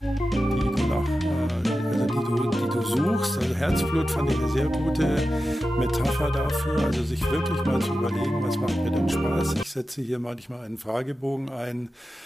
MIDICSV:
0, 0, Header, 1, 5, 480
1, 0, Start_track
1, 0, Tempo, 439560
1, 361, Time_signature, 4, 2, 24, 8
1, 10516, End_track
2, 0, Start_track
2, 0, Title_t, "Tonewheel organ"
2, 0, Program_c, 0, 16
2, 0, Note_on_c, 0, 61, 79
2, 194, Note_off_c, 0, 61, 0
2, 216, Note_on_c, 0, 65, 92
2, 368, Note_off_c, 0, 65, 0
2, 395, Note_on_c, 0, 67, 94
2, 825, Note_off_c, 0, 67, 0
2, 876, Note_on_c, 0, 65, 81
2, 1160, Note_off_c, 0, 65, 0
2, 1172, Note_on_c, 0, 63, 91
2, 1608, Note_off_c, 0, 63, 0
2, 1817, Note_on_c, 0, 57, 69
2, 1836, Note_on_c, 0, 62, 83
2, 2255, Note_off_c, 0, 57, 0
2, 2289, Note_on_c, 0, 65, 67
2, 2289, Note_on_c, 0, 68, 89
2, 2312, Note_off_c, 0, 62, 0
2, 2731, Note_off_c, 0, 65, 0
2, 2770, Note_on_c, 0, 65, 65
2, 2773, Note_on_c, 0, 70, 88
2, 2779, Note_off_c, 0, 68, 0
2, 3212, Note_off_c, 0, 65, 0
2, 3250, Note_on_c, 0, 72, 94
2, 3258, Note_on_c, 0, 68, 71
2, 3261, Note_off_c, 0, 70, 0
2, 3692, Note_off_c, 0, 72, 0
2, 3696, Note_off_c, 0, 68, 0
2, 4058, Note_on_c, 0, 67, 66
2, 4068, Note_on_c, 0, 70, 87
2, 4493, Note_off_c, 0, 67, 0
2, 4542, Note_on_c, 0, 65, 65
2, 4544, Note_off_c, 0, 70, 0
2, 4551, Note_on_c, 0, 68, 79
2, 4685, Note_off_c, 0, 65, 0
2, 4704, Note_on_c, 0, 63, 62
2, 4705, Note_off_c, 0, 68, 0
2, 4706, Note_on_c, 0, 67, 83
2, 4983, Note_off_c, 0, 63, 0
2, 5014, Note_off_c, 0, 67, 0
2, 5015, Note_on_c, 0, 60, 62
2, 5020, Note_on_c, 0, 63, 82
2, 5609, Note_off_c, 0, 60, 0
2, 5612, Note_off_c, 0, 63, 0
2, 5656, Note_on_c, 0, 58, 66
2, 5658, Note_on_c, 0, 63, 82
2, 6096, Note_off_c, 0, 58, 0
2, 6143, Note_on_c, 0, 70, 96
2, 6144, Note_off_c, 0, 63, 0
2, 6158, Note_on_c, 0, 65, 74
2, 6580, Note_off_c, 0, 70, 0
2, 6588, Note_off_c, 0, 65, 0
2, 6628, Note_on_c, 0, 72, 93
2, 6638, Note_on_c, 0, 68, 71
2, 7068, Note_off_c, 0, 68, 0
2, 7105, Note_on_c, 0, 74, 90
2, 7109, Note_off_c, 0, 72, 0
2, 7113, Note_on_c, 0, 70, 79
2, 7540, Note_off_c, 0, 74, 0
2, 7545, Note_off_c, 0, 70, 0
2, 7889, Note_on_c, 0, 72, 90
2, 7896, Note_on_c, 0, 68, 74
2, 8332, Note_off_c, 0, 68, 0
2, 8373, Note_on_c, 0, 67, 61
2, 8374, Note_on_c, 0, 70, 85
2, 8375, Note_off_c, 0, 72, 0
2, 8520, Note_off_c, 0, 67, 0
2, 8535, Note_on_c, 0, 68, 76
2, 8537, Note_off_c, 0, 70, 0
2, 8546, Note_on_c, 0, 65, 63
2, 8818, Note_off_c, 0, 68, 0
2, 8824, Note_off_c, 0, 65, 0
2, 8853, Note_on_c, 0, 65, 82
2, 8859, Note_on_c, 0, 62, 64
2, 9450, Note_off_c, 0, 62, 0
2, 9496, Note_on_c, 0, 63, 81
2, 9504, Note_on_c, 0, 60, 61
2, 9510, Note_off_c, 0, 65, 0
2, 9935, Note_off_c, 0, 63, 0
2, 9939, Note_off_c, 0, 60, 0
2, 9965, Note_on_c, 0, 70, 88
2, 9972, Note_on_c, 0, 67, 72
2, 10408, Note_off_c, 0, 70, 0
2, 10412, Note_off_c, 0, 67, 0
2, 10474, Note_on_c, 0, 72, 86
2, 10479, Note_on_c, 0, 67, 65
2, 10516, Note_off_c, 0, 67, 0
2, 10516, Note_off_c, 0, 72, 0
2, 10516, End_track
3, 0, Start_track
3, 0, Title_t, "Hollow-body jazz guitar"
3, 0, Program_c, 1, 26
3, 357, Note_on_c, 1, 56, 62
3, 367, Note_on_c, 1, 60, 67
3, 369, Note_on_c, 1, 62, 71
3, 1087, Note_off_c, 1, 56, 0
3, 1092, Note_off_c, 1, 60, 0
3, 1093, Note_off_c, 1, 62, 0
3, 2107, Note_on_c, 1, 56, 61
3, 2117, Note_on_c, 1, 60, 74
3, 2125, Note_on_c, 1, 62, 73
3, 2261, Note_off_c, 1, 56, 0
3, 2266, Note_off_c, 1, 60, 0
3, 2270, Note_off_c, 1, 62, 0
3, 2745, Note_on_c, 1, 56, 55
3, 2748, Note_on_c, 1, 60, 57
3, 2756, Note_on_c, 1, 62, 64
3, 3032, Note_off_c, 1, 56, 0
3, 3034, Note_off_c, 1, 60, 0
3, 3038, Note_off_c, 1, 62, 0
3, 4020, Note_on_c, 1, 51, 61
3, 4024, Note_on_c, 1, 55, 67
3, 4029, Note_on_c, 1, 61, 67
3, 4034, Note_on_c, 1, 65, 64
3, 4178, Note_off_c, 1, 51, 0
3, 4180, Note_off_c, 1, 55, 0
3, 4182, Note_off_c, 1, 61, 0
3, 4185, Note_off_c, 1, 65, 0
3, 5471, Note_on_c, 1, 51, 63
3, 5473, Note_on_c, 1, 55, 63
3, 5480, Note_on_c, 1, 61, 71
3, 5484, Note_on_c, 1, 65, 71
3, 5624, Note_off_c, 1, 51, 0
3, 5625, Note_off_c, 1, 55, 0
3, 5628, Note_off_c, 1, 61, 0
3, 5630, Note_off_c, 1, 65, 0
3, 7384, Note_on_c, 1, 56, 59
3, 7392, Note_on_c, 1, 60, 55
3, 7397, Note_on_c, 1, 62, 64
3, 7540, Note_off_c, 1, 56, 0
3, 7545, Note_off_c, 1, 60, 0
3, 7547, Note_off_c, 1, 62, 0
3, 8354, Note_on_c, 1, 56, 70
3, 8355, Note_on_c, 1, 60, 67
3, 8364, Note_on_c, 1, 62, 70
3, 8505, Note_off_c, 1, 56, 0
3, 8506, Note_off_c, 1, 60, 0
3, 8510, Note_off_c, 1, 62, 0
3, 9792, Note_on_c, 1, 51, 55
3, 9798, Note_on_c, 1, 55, 58
3, 9803, Note_on_c, 1, 61, 66
3, 9808, Note_on_c, 1, 65, 67
3, 10406, Note_off_c, 1, 51, 0
3, 10409, Note_off_c, 1, 55, 0
3, 10411, Note_off_c, 1, 61, 0
3, 10414, Note_off_c, 1, 65, 0
3, 10516, End_track
4, 0, Start_track
4, 0, Title_t, "Tonewheel organ"
4, 0, Program_c, 2, 16
4, 0, Note_on_c, 2, 32, 91
4, 343, Note_off_c, 2, 32, 0
4, 349, Note_on_c, 2, 34, 94
4, 644, Note_off_c, 2, 34, 0
4, 665, Note_on_c, 2, 34, 42
4, 751, Note_off_c, 2, 34, 0
4, 827, Note_on_c, 2, 38, 95
4, 1299, Note_off_c, 2, 38, 0
4, 1305, Note_on_c, 2, 41, 87
4, 1778, Note_off_c, 2, 41, 0
4, 1786, Note_on_c, 2, 45, 94
4, 2258, Note_off_c, 2, 45, 0
4, 2273, Note_on_c, 2, 46, 81
4, 2742, Note_off_c, 2, 46, 0
4, 2753, Note_on_c, 2, 44, 83
4, 3222, Note_off_c, 2, 44, 0
4, 3230, Note_on_c, 2, 43, 78
4, 3701, Note_off_c, 2, 43, 0
4, 3716, Note_on_c, 2, 41, 87
4, 4184, Note_off_c, 2, 41, 0
4, 4193, Note_on_c, 2, 39, 86
4, 4663, Note_off_c, 2, 39, 0
4, 4670, Note_on_c, 2, 37, 86
4, 5141, Note_off_c, 2, 37, 0
4, 5160, Note_on_c, 2, 35, 79
4, 5627, Note_off_c, 2, 35, 0
4, 5641, Note_on_c, 2, 36, 85
4, 5931, Note_off_c, 2, 36, 0
4, 5949, Note_on_c, 2, 36, 39
4, 6035, Note_off_c, 2, 36, 0
4, 6123, Note_on_c, 2, 34, 89
4, 6588, Note_off_c, 2, 34, 0
4, 6596, Note_on_c, 2, 36, 89
4, 7064, Note_off_c, 2, 36, 0
4, 7070, Note_on_c, 2, 38, 84
4, 7541, Note_off_c, 2, 38, 0
4, 7551, Note_on_c, 2, 39, 84
4, 8022, Note_off_c, 2, 39, 0
4, 8031, Note_on_c, 2, 41, 81
4, 8502, Note_off_c, 2, 41, 0
4, 8511, Note_on_c, 2, 43, 83
4, 8981, Note_off_c, 2, 43, 0
4, 8995, Note_on_c, 2, 44, 81
4, 9463, Note_off_c, 2, 44, 0
4, 9470, Note_on_c, 2, 41, 86
4, 9940, Note_off_c, 2, 41, 0
4, 9952, Note_on_c, 2, 39, 80
4, 10421, Note_off_c, 2, 39, 0
4, 10426, Note_on_c, 2, 43, 86
4, 10516, Note_off_c, 2, 43, 0
4, 10516, End_track
5, 0, Start_track
5, 0, Title_t, "Drums"
5, 180, Note_on_c, 9, 51, 47
5, 289, Note_off_c, 9, 51, 0
5, 345, Note_on_c, 9, 51, 67
5, 347, Note_on_c, 9, 38, 40
5, 454, Note_off_c, 9, 51, 0
5, 456, Note_off_c, 9, 38, 0
5, 663, Note_on_c, 9, 51, 53
5, 670, Note_on_c, 9, 36, 61
5, 772, Note_off_c, 9, 51, 0
5, 779, Note_off_c, 9, 36, 0
5, 840, Note_on_c, 9, 44, 65
5, 840, Note_on_c, 9, 51, 79
5, 842, Note_on_c, 9, 38, 81
5, 949, Note_off_c, 9, 44, 0
5, 949, Note_off_c, 9, 51, 0
5, 951, Note_off_c, 9, 38, 0
5, 1153, Note_on_c, 9, 51, 52
5, 1263, Note_off_c, 9, 51, 0
5, 1317, Note_on_c, 9, 51, 69
5, 1427, Note_off_c, 9, 51, 0
5, 1631, Note_on_c, 9, 51, 54
5, 1740, Note_off_c, 9, 51, 0
5, 1799, Note_on_c, 9, 44, 73
5, 1799, Note_on_c, 9, 51, 82
5, 1801, Note_on_c, 9, 38, 80
5, 1908, Note_off_c, 9, 44, 0
5, 1908, Note_off_c, 9, 51, 0
5, 1911, Note_off_c, 9, 38, 0
5, 2108, Note_on_c, 9, 51, 47
5, 2217, Note_off_c, 9, 51, 0
5, 2276, Note_on_c, 9, 51, 57
5, 2385, Note_off_c, 9, 51, 0
5, 2587, Note_on_c, 9, 51, 44
5, 2696, Note_off_c, 9, 51, 0
5, 2753, Note_on_c, 9, 44, 53
5, 2753, Note_on_c, 9, 51, 73
5, 2755, Note_on_c, 9, 38, 63
5, 2862, Note_off_c, 9, 44, 0
5, 2862, Note_off_c, 9, 51, 0
5, 2865, Note_off_c, 9, 38, 0
5, 3069, Note_on_c, 9, 51, 43
5, 3178, Note_off_c, 9, 51, 0
5, 3236, Note_on_c, 9, 51, 62
5, 3345, Note_off_c, 9, 51, 0
5, 3554, Note_on_c, 9, 51, 45
5, 3663, Note_off_c, 9, 51, 0
5, 3721, Note_on_c, 9, 44, 60
5, 3721, Note_on_c, 9, 51, 71
5, 3724, Note_on_c, 9, 38, 70
5, 3831, Note_off_c, 9, 44, 0
5, 3831, Note_off_c, 9, 51, 0
5, 3833, Note_off_c, 9, 38, 0
5, 4034, Note_on_c, 9, 36, 71
5, 4036, Note_on_c, 9, 49, 67
5, 4143, Note_off_c, 9, 36, 0
5, 4145, Note_off_c, 9, 49, 0
5, 4518, Note_on_c, 9, 51, 46
5, 4627, Note_off_c, 9, 51, 0
5, 4689, Note_on_c, 9, 44, 60
5, 4689, Note_on_c, 9, 51, 66
5, 4691, Note_on_c, 9, 38, 67
5, 4798, Note_off_c, 9, 44, 0
5, 4798, Note_off_c, 9, 51, 0
5, 4800, Note_off_c, 9, 38, 0
5, 4994, Note_on_c, 9, 51, 44
5, 5104, Note_off_c, 9, 51, 0
5, 5169, Note_on_c, 9, 51, 58
5, 5279, Note_off_c, 9, 51, 0
5, 5475, Note_on_c, 9, 51, 45
5, 5584, Note_off_c, 9, 51, 0
5, 5646, Note_on_c, 9, 44, 52
5, 5646, Note_on_c, 9, 51, 74
5, 5648, Note_on_c, 9, 38, 66
5, 5755, Note_off_c, 9, 44, 0
5, 5755, Note_off_c, 9, 51, 0
5, 5757, Note_off_c, 9, 38, 0
5, 5957, Note_on_c, 9, 51, 42
5, 6066, Note_off_c, 9, 51, 0
5, 6124, Note_on_c, 9, 51, 60
5, 6234, Note_off_c, 9, 51, 0
5, 6435, Note_on_c, 9, 51, 43
5, 6544, Note_off_c, 9, 51, 0
5, 6604, Note_on_c, 9, 44, 56
5, 6604, Note_on_c, 9, 51, 64
5, 6606, Note_on_c, 9, 38, 67
5, 6713, Note_off_c, 9, 44, 0
5, 6713, Note_off_c, 9, 51, 0
5, 6715, Note_off_c, 9, 38, 0
5, 6914, Note_on_c, 9, 51, 46
5, 7023, Note_off_c, 9, 51, 0
5, 7090, Note_on_c, 9, 51, 61
5, 7199, Note_off_c, 9, 51, 0
5, 7398, Note_on_c, 9, 51, 47
5, 7400, Note_on_c, 9, 38, 51
5, 7508, Note_off_c, 9, 51, 0
5, 7510, Note_off_c, 9, 38, 0
5, 7561, Note_on_c, 9, 44, 60
5, 7561, Note_on_c, 9, 51, 72
5, 7563, Note_on_c, 9, 38, 69
5, 7670, Note_off_c, 9, 44, 0
5, 7670, Note_off_c, 9, 51, 0
5, 7672, Note_off_c, 9, 38, 0
5, 7877, Note_on_c, 9, 36, 75
5, 7878, Note_on_c, 9, 49, 67
5, 7987, Note_off_c, 9, 36, 0
5, 7987, Note_off_c, 9, 49, 0
5, 8355, Note_on_c, 9, 51, 45
5, 8464, Note_off_c, 9, 51, 0
5, 8521, Note_on_c, 9, 44, 55
5, 8521, Note_on_c, 9, 51, 66
5, 8523, Note_on_c, 9, 38, 68
5, 8630, Note_off_c, 9, 44, 0
5, 8630, Note_off_c, 9, 51, 0
5, 8632, Note_off_c, 9, 38, 0
5, 8831, Note_on_c, 9, 51, 46
5, 8940, Note_off_c, 9, 51, 0
5, 9000, Note_on_c, 9, 51, 58
5, 9109, Note_off_c, 9, 51, 0
5, 9313, Note_on_c, 9, 51, 48
5, 9422, Note_off_c, 9, 51, 0
5, 9478, Note_on_c, 9, 44, 52
5, 9478, Note_on_c, 9, 51, 71
5, 9480, Note_on_c, 9, 38, 69
5, 9587, Note_off_c, 9, 44, 0
5, 9587, Note_off_c, 9, 51, 0
5, 9589, Note_off_c, 9, 38, 0
5, 9787, Note_on_c, 9, 51, 39
5, 9896, Note_off_c, 9, 51, 0
5, 9960, Note_on_c, 9, 51, 57
5, 10070, Note_off_c, 9, 51, 0
5, 10271, Note_on_c, 9, 51, 47
5, 10380, Note_off_c, 9, 51, 0
5, 10435, Note_on_c, 9, 44, 51
5, 10435, Note_on_c, 9, 51, 67
5, 10438, Note_on_c, 9, 38, 69
5, 10516, Note_off_c, 9, 38, 0
5, 10516, Note_off_c, 9, 44, 0
5, 10516, Note_off_c, 9, 51, 0
5, 10516, End_track
0, 0, End_of_file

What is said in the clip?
die du nach, äh, also die du, die du suchst. Also Herzblut fand ich eine sehr gute Metapher dafür. Also sich wirklich mal zu überlegen, was macht mir denn Spaß? Ich setze hier manchmal einen Fragebogen ein,